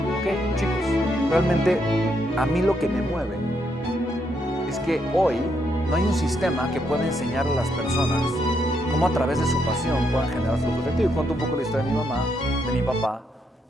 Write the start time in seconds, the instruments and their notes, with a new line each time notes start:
Already playing: double bass section C#2, violin section A4
0.04 viola section A3 C#4, cello section F#4, violin section C#5 A5
0.29 double bass section B1, viola section G#3 E4, cello section G#4, violin section B4 E5
0.53 viola section B3 D4, cello section F#4, violin section D5 G#5
0.78 double bass section C#2, viola section C#4 E4, cello section E4, violin section A4 E5
1.04 viola section A3 C#4, cello section D4, violin section C#5 A5
1.18 cello section C#4
1.29 double bass section C#2, viola section E3 E4, cello section F#4, violin section G#4 E5
1.54 viola section G#3 C#4, cello section E4, violin section C#5 G#5
1.67 cello section D#4
1.79 double bass section A1, viola section C#4 E4, cello section E4, violin section A4 C#5 E5
2.06 viola section A3 C#4, cello section C#4, violin section C#5 A5
2.29 double bass section B1, viola section D#3 F#4, cello section D#4, violin section B4 D#5
2.57 viola section F#3 D#4, violin section B4 D#5
2.82 double bass section B1, viola section G#3, violin section B4 D#5
3.07 viola section F#3, violin section B4 D#5
3.22 viola section E3
3.32 double bass section E1, cello section E2, viola section G#3 E4, violin section G#4 B4
3.59 viola section B3
3.84 double bass section D#2, cello section D#2, violin section F#4 A5
4.09 violin section G#5
4.34 double bass section C#2, cello section C#2, viola section C#4 F#4, violin section E4 A4 F#5
4.73 violin section E5
4.85 viola section C#4 E4, violin section G#4 D#5
5.24 violin section E5
5.36 double bass section D#2, cello section D#2, viola section B3 D#4, violin section F#4 B4
5.61 violin section G#4
5.85 viola section F#4, violin section F#4 B4 B5
6.10 violin section A5
6.34 double bass section E1, cello section E2, viola section B3, violin section G#4 B4 G#5
6.72 violin section F#5
6.85 viola section G#3 E4, violin section B4 C#5 E5
7.09 violin section G#5
7.22 violin section A5
7.34 double bass section E1, cello section E2, violin section B5
7.59 viola section C#4 F#4, violin section A4
7.72 violin section C#6
7.84 double bass section E1, cello section E2, violin section D#6
8.08 viola section C#4 F#4, violin section A4
8.22 violin section C#6
8.33 cello section D#2, double bass section D#2, viola section B3 F#4, violin section A4 B4 B5
8.58 viola section B3 F#4, violin section A4 B4
8.73 violin section A5
8.83 double bass section D#2, cello section D#2, violin section B5
9.08 viola section B3 F#4, violin section A4 B4
9.33 double bass section E1, cello section E2, violin section B5
9.59 viola section B3 E4, violin section G#4 B4
9.72 violin section A5
9.84 double bass section B1, cello section B2, viola section B3 D#4, violin section A4 B4 G#5
10.09 viola section B3 D#4, violin section A4 B4
10.22 violin section F#5
10.35 double bass section E1, cello section E2, violin section E5
10.61 viola section B3 E4, violin section G#4 B4
10.86 double bass section E1, cello section E2, violin section C#5
11.13 viola section B3 E4, violin section B4
11.38 double bass section B1, cello section B2, viola section B3, violin section B4 B5
11.63 double bass section A1, cello section A2, viola section A3, violin section A4 A5
11.76 cello section G2, viola section G3, violin section G4 G5
11.87 double bass section A1, cello section A2, viola section A3, violin section A4 A5
12.14 double bass section B1, cello section B2, viola section B3, violin section B4 B5
12.39 double bass section C#2, cello section C#3, viola section C#4, violin section C#5 C#6
12.65 double bass section B1, cello section B2, viola section B3, violin section B4 B5
12.90 double bass section A1, cello section A2, viola section A3, violin section A4 A5